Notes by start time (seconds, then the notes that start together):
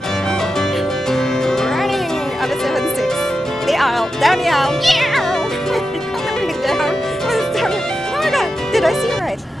Already playing: C5 F5 G5
0.04 G2 B2 F3 D4 G4 D5
0.24 G5
0.39 B2 F3 D4 G4 E5
0.55 G2 B2 F3 D4 G4 D5
0.73 C5
0.90 F3 D4 G4 D5
1.06 C3 E3 A3 G4 C5
1.41 C3 E3 A3 G4
1.57 C3 E3 A3 G4
1.92 E3 A3 G4
2.08 G2 D3 C4 G4
2.27 A4
2.43 G2 D3 C4 G4 B4
2.59 G2 D3 C4 G4 C5
2.79 D5
2.94 D3 C4 G4 C5
3.10 C3 F3 A3 F4 D5
3.30 C5
3.45 C3 F3 A3 F4 A4
3.61 C3 F3 A3 F4
3.96 F3 A3 F4
4.13 C3 D3 A3 F4 A4
4.32 B4
4.48 C3 D3 A3 F4 C5
4.64 C3 D3 A3 F4 D5
4.83 E5
4.99 D3 A3 F4 D5
5.15 G2 D3 B3 G4 E5
5.34 D5
5.49 G2 D3 B3 G4 B4
5.66 G2 D3 B3 G4
6.01 D3 B3 G4
6.17 G2 D3 C4 G4 A4
6.36 B4
6.52 G2 D3 C4 G4 C5
6.69 G2 D3 C4 G4 D5
6.81 D5
6.87 E5
6.93 D5
7.03 D3 C4 G4
7.20 C3 F3 A3 F4 C5
7.39 D5
7.54 C3 F3 A3 F4 E5
7.67 F4 F5 G5
7.72 C3 F3 A3 F5
7.89 G5
8.05 F3 A3 F4
8.18 G2 D3 A4
8.23 B3 G4
8.41 A4
8.56 G2 D3 B3 G4 B4
8.74 G2 D3 B3 G4 C5
8.92 D5
9.08 D3 B3 G4 D5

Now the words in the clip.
Oh. running on the 7 6, the aisle, down the aisle, meow! on the way down. I was down. Oh my god, did I see right?